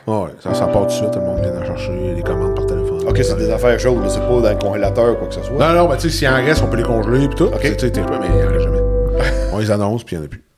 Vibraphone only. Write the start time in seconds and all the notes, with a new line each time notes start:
0.50 D5
1.38 C5
2.27 G4
3.14 B4
3.73 C5
4.02 D5
7.47 C5
8.32 B4
9.18 C5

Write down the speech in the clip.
Ah ouais, ça, ça part tout de suite, tout le monde vient en chercher, les commandes par téléphone. OK, c'est Euh, des affaires chaudes, c'est pas dans le congélateur ou quoi que ce soit. Non, non, ben tu sais, s'il en reste, on peut les congeler, puis tout. Ok. Tu sais, mais il en reste jamais. on les annonce, puis il n'y en a plus.